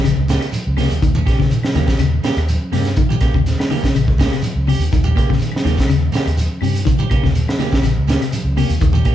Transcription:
0.04 fingered electric bass A#1, clean electric guitar C#3, closed hi-hat, claves, shekere
0.17 fingered electric bass C#2, high conga
0.28 clean electric guitar A#3 C#4 G4, snare, closed hi-hat, high conga, shekere
0.41 muted clean electric guitar stroke, closed hi-hat, claves, shekere
0.52 closed hi-hat, high conga, shekere
0.67 fingered electric bass C#2
0.77 clean electric guitar C3 A#3 C#4 G4, snare, open hi-hat, high conga, low conga, claves, shekere
0.90 fingered electric bass D#2, closed hi-hat, shekere
1.02 fingered electric bass D#2, clean electric guitar D#3, kick, closed hi-hat, high conga, shekere
1.15 clean electric guitar C#4, high conga, shekere
1.26 clean electric guitar C#4 G4, kick, snare, closed hi-hat, claves
1.39 clean electric guitar C#3, kick, snare, shekere
1.51 fingered electric bass D#3, closed hi-hat, high conga, shekere
1.63 snare, high conga, claves
1.74 fingered electric bass D#2, clean electric guitar D#3 A#3 C#4 G4, snare, closed hi-hat, high conga, low conga, shekere
1.87 clean electric guitar C#4 G4, kick, snare, closed hi-hat, shekere
1.99 fingered electric bass D#2, clean electric guitar C#3, closed hi-hat, claves, shekere
2.14 high conga
2.23 clean electric guitar A#3 C#4 G4, muted fingered electric bass stroke, snare, closed hi-hat, high conga, shekere
2.37 fingered electric bass D#2, closed hi-hat, claves, shekere
2.48 closed hi-hat, high conga, shekere
2.72 fingered electric bass G2, clean electric guitar C3 A#3 C#4 G4, snare, open hi-hat, low conga, claves, shekere
2.85 snare, closed hi-hat, shekere
2.96 clean electric guitar D#3, kick, closed hi-hat, shekere
3.09 clean electric guitar G4, muted clean electric guitar stroke, high conga, shekere
3.20 clean electric guitar A#3 C#4 G4, muted fingered electric bass stroke, kick, snare, closed hi-hat, claves
3.34 fingered electric bass D#2, clean electric guitar C#3, kick, shekere
3.45 snare, closed hi-hat, high conga, shekere
3.59 snare, high conga, claves
3.70 clean electric guitar D#3 A#3 C#4 G4, open hi-hat, low conga, shekere
3.84 kick, snare, shekere
3.95 fingered electric bass A#1, clean electric guitar C#3, closed hi-hat, claves, shekere
4.08 fingered electric bass C#2, kick
4.18 clean electric guitar A#3 C#4 G4, kick, snare, closed hi-hat, high conga, shekere
4.32 clean electric guitar C3, snare, closed hi-hat, claves, shekere
4.42 closed hi-hat, high conga, shekere
4.55 fingered electric bass C#2
4.67 clean electric guitar C3 C#4 G4, muted clean electric guitar stroke, open hi-hat, low conga, claves, shekere
4.79 fingered electric bass D#2, closed hi-hat, shekere
4.91 fingered electric bass D#2, clean electric guitar D#3, kick, closed hi-hat, high conga, shekere
5.04 clean electric guitar C#4 G4, high conga, shekere
5.15 clean electric guitar A#3 C#4 G4, kick, closed hi-hat, low conga, claves
5.28 clean electric guitar C#3, kick, shekere
5.33 snare
5.39 fingered electric bass D#3, closed hi-hat, high conga, shekere
5.52 high conga, claves
5.56 snare
5.64 fingered electric bass D#2, clean electric guitar D#3 A#3 C#4 G4, closed hi-hat, high conga, low conga, shekere
5.77 clean electric guitar C#4, kick, snare, closed hi-hat, shekere
5.88 fingered electric bass D#2, clean electric guitar C#3, closed hi-hat, claves, shekere
6.01 high conga
6.12 clean electric guitar A#3 C#4 G4, muted fingered electric bass stroke, snare, closed hi-hat, high conga, shekere
6.26 fingered electric bass D#2, muted clean electric guitar stroke, closed hi-hat, claves, shekere
6.37 closed hi-hat, high conga, shekere
6.61 fingered electric bass G2, clean electric guitar C3 C#4 G4, open hi-hat, low conga, claves, shekere
6.74 closed hi-hat, shekere
6.85 clean electric guitar D#3, kick, closed hi-hat, high conga, low conga, shekere
6.99 clean electric guitar G4, high conga, shekere
7.10 clean electric guitar A#3 C#4 G4, muted fingered electric bass stroke, kick, closed hi-hat, low conga, claves
7.23 fingered electric bass D#2, clean electric guitar C#3, kick, snare, shekere
7.35 closed hi-hat, high conga, shekere
7.47 snare, high conga, claves
7.59 clean electric guitar D#3 A#3 C#4 G4, snare, closed hi-hat, low conga, shekere
7.72 clean electric guitar C#4 G4, kick, snare, shekere
7.83 fingered electric bass A#1, clean electric guitar C#3, closed hi-hat, claves, shekere
7.97 fingered electric bass C#2, high conga
8.07 clean electric guitar A#3 C#4 G4, snare, closed hi-hat, high conga, shekere
8.21 clean electric guitar C3, closed hi-hat, claves, shekere
8.33 closed hi-hat, high conga, shekere
8.44 fingered electric bass C#2
8.56 clean electric guitar C3 A#3 C#4 G4, open hi-hat, low conga, claves, shekere
8.69 fingered electric bass D#2, closed hi-hat, shekere
8.80 fingered electric bass D#2, clean electric guitar D#3, kick, closed hi-hat, high conga, shekere
8.93 clean electric guitar C#4 G4, high conga, shekere
9.05 clean electric guitar A#3 C#4 G4, kick, closed hi-hat, low conga, claves

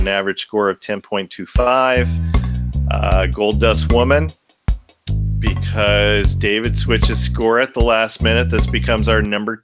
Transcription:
0.00 crash
1.56 kick, crash
1.77 closed hi-hat
1.95 fingered electric bass E2, closed hi-hat
2.34 fingered electric bass B1, kick, cross-stick, closed hi-hat
2.54 closed hi-hat
2.73 fingered electric bass C#2, closed hi-hat
2.93 closed hi-hat
3.11 fingered electric bass B1, kick, closed hi-hat
3.32 closed hi-hat
3.51 fingered electric bass C#2, closed hi-hat
3.74 fingered electric bass D#2
3.90 fingered electric bass E2, kick, cross-stick, closed hi-hat
4.11 closed hi-hat
4.29 closed hi-hat
4.49 closed hi-hat
4.68 kick, closed hi-hat
4.89 closed hi-hat
5.08 fingered electric bass G#1, closed hi-hat
5.47 fingered electric bass F#1, kick, cross-stick, closed hi-hat
5.67 closed hi-hat
5.86 fingered electric bass G#1, closed hi-hat
6.24 fingered electric bass F#1, kick, closed hi-hat
6.45 closed hi-hat
6.64 fingered electric bass G#1, closed hi-hat
6.86 fingered electric bass A#1
7.02 fingered electric bass B1, kick, cross-stick, closed hi-hat
7.23 closed hi-hat
7.41 closed hi-hat
7.62 closed hi-hat
7.80 kick, closed hi-hat
8.01 closed hi-hat
8.20 fingered electric bass E2, closed hi-hat
8.39 closed hi-hat
8.59 fingered electric bass B1, kick, cross-stick, closed hi-hat
8.79 closed hi-hat
8.98 fingered electric bass C#2, closed hi-hat

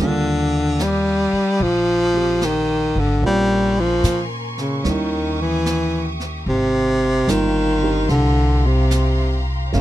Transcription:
Already playing: upright bass D#2, upright piano G3 A#3 D5, string section G4 F5 D6 D#6
0.00 baritone saxophone D3, upright piano D4 F4
0.79 baritone saxophone G3, snare, hi-hat pedal
1.33 muted upright bass stroke
1.60 upright bass A#1, baritone saxophone F3, brush sweep
2.13 upright piano C4 G4
2.42 baritone saxophone D#3, snare, hi-hat pedal
2.95 upright bass G#1, baritone saxophone D3
3.22 upright bass A#1, upright piano A#3 C4 C#4 F4, string section A#4 G#5 C6 C#6, brush sweep
3.26 baritone saxophone G3
3.80 baritone saxophone F3
4.04 upright bass A#2, snare, hi-hat pedal
4.58 baritone saxophone C#3, snare
4.82 upright bass D#2, upright piano G3 A#3 C#4 E4, string section G4 E5 D#6, brush sweep, snare
4.87 baritone saxophone D#3
5.41 baritone saxophone E3
5.66 snare, hi-hat pedal
6.20 snare
6.46 upright bass G#1, baritone saxophone C3, string section F5 A#5 C6, brush sweep
7.28 upright bass G1, baritone saxophone D#3, upright piano G3 A#3 C4 F4, snare, hi-hat pedal
7.81 upright piano C4 D4 G4
8.09 upright bass C2, baritone saxophone D3, brush sweep, snare
8.67 baritone saxophone C3
8.91 snare, hi-hat pedal
9.72 upright bass G1, baritone saxophone C#3, upright piano A3 A#3 C#4 F5, string section C#5, brush sweep, snare

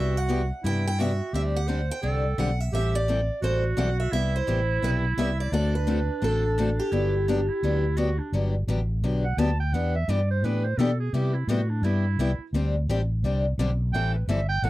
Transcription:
Already playing: fretless electric bass C2, steel-string acoustic guitar C3 G3 B3 E4 G4 E5, clarinet F#4
0.17 steel-string acoustic guitar F#5
0.29 steel-string acoustic guitar C3 G3 B3 E4 G4
0.63 fretless electric bass G2, steel-string acoustic guitar C3 G3 B3 E4 G4 G5, clarinet E4
0.87 steel-string acoustic guitar G5
0.99 steel-string acoustic guitar C3 G3 B3 E4 G4 E5, clarinet F#4
1.33 fretless electric bass D2, steel-string acoustic guitar D3 G3 C4 D4 G4 E5, clarinet G4
1.56 steel-string acoustic guitar F#5
1.68 steel-string acoustic guitar D3 G3 C4 D4 G4, clarinet C5
1.91 steel-string acoustic guitar G5
2.02 fretless electric bass C2, steel-string acoustic guitar D3 G3 C4 D4 G4, clarinet A4
2.38 fretless electric bass B1, steel-string acoustic guitar D3 G3 C4 D4 G4 F#5
2.60 steel-string acoustic guitar E5
2.72 fretless electric bass A1, steel-string acoustic guitar E3 G3 C4 E4 A4 E5, clarinet G4
2.95 steel-string acoustic guitar D5
3.08 steel-string acoustic guitar E3 G3 C4 E4 A4
3.42 fretless electric bass A1, steel-string acoustic guitar E3 G3 C4 E4 A4 C5, clarinet F#4
3.77 fretless electric bass B1, steel-string acoustic guitar E3 G3 C4 E4 A4 F#5
4.00 steel-string acoustic guitar E5
4.11 fretless electric bass C2, steel-string acoustic guitar C3 G3 B3 E4 G4 E5, clarinet E4
4.36 steel-string acoustic guitar C5
4.47 fretless electric bass A1, steel-string acoustic guitar C3 G3 B3 E4 G4
4.82 fretless electric bass B1, steel-string acoustic guitar C3 G3 B3 E4 G4 B4
5.17 fretless electric bass C2, steel-string acoustic guitar C3 G3 B3 E4 G4 E5
5.40 steel-string acoustic guitar D5
5.52 fretless electric bass D2, steel-string acoustic guitar D3 A3 C4 F#4 A4 D5, clarinet D4
5.75 steel-string acoustic guitar B4
5.87 steel-string acoustic guitar D3 A3 C4 F#4 A4
6.22 fretless electric bass A1, steel-string acoustic guitar D3 A3 C4 F#4 A4
6.58 steel-string acoustic guitar D3 A3 C4 F#4 A4
6.79 steel-string acoustic guitar G4
6.92 fretless electric bass G1, steel-string acoustic guitar D3 F#3 B3 D4 G4, clarinet E4
7.28 steel-string acoustic guitar D3 F#3 B3 D4 G4, clarinet D4
7.48 clarinet E4
7.63 fretless electric bass D2, steel-string acoustic guitar D3 F#3 B3 D4 G4
7.97 steel-string acoustic guitar D3 F#3 B3 D4 G4, clarinet F#4
8.18 clarinet D4
8.32 fretless electric bass G1, steel-string acoustic guitar D3 F#3 B3 D4 G4
8.67 fretless electric bass A1, steel-string acoustic guitar D3 F#3 B3 D4 G4
9.02 fretless electric bass B1, steel-string acoustic guitar D3 F#3 B3 D4 G4
9.24 clarinet F#5
9.37 fretless electric bass D2, steel-string acoustic guitar D3 F#3 B3 D4 G4, clarinet A5
9.60 clarinet G5
9.73 fretless electric bass E2, steel-string acoustic guitar E3 B3 D4 G4, clarinet F#5
9.95 clarinet E5
10.08 fretless electric bass G2, steel-string acoustic guitar E3 B3 D4 G4, clarinet D5
10.31 clarinet C5
10.43 fretless electric bass A2, steel-string acoustic guitar E3 B3 D4 G4, clarinet B4
10.65 clarinet C5
10.78 fretless electric bass B2, steel-string acoustic guitar E3 B3 D4 G4, clarinet A4
11.00 clarinet G#4
11.13 fretless electric bass C3, steel-string acoustic guitar C3 G3 B3 E4 G4, clarinet G4
11.34 clarinet E4
11.47 fretless electric bass A2, steel-string acoustic guitar C3 G3 B3 E4 G4, clarinet F#4
11.70 clarinet D4
11.82 fretless electric bass G2, steel-string acoustic guitar C3 G3 B3 E4 G4, clarinet E4
12.17 fretless electric bass C2, steel-string acoustic guitar C3 G3 B3 E4 G4
12.38 muted fretless electric bass stroke
12.53 fretless electric bass D2, steel-string acoustic guitar D3 G3 C4 D4 G4
12.88 fretless electric bass A1, steel-string acoustic guitar D3 G3 C4 D4 G4
13.23 fretless electric bass C2, steel-string acoustic guitar D3 G3 C4 D4 G4
13.58 fretless electric bass B1, steel-string acoustic guitar D3 G3 C4 D4 G4
13.92 fretless electric bass A1, steel-string acoustic guitar E3 G3 C4 E4 A4, clarinet G5
14.15 clarinet B4
14.27 fretless electric bass G1, steel-string acoustic guitar E3 G3 C4 E4 A4, clarinet E5
14.49 clarinet G5
14.62 fretless electric bass A1, steel-string acoustic guitar E3 G3 C4 E4 A4, clarinet F#5

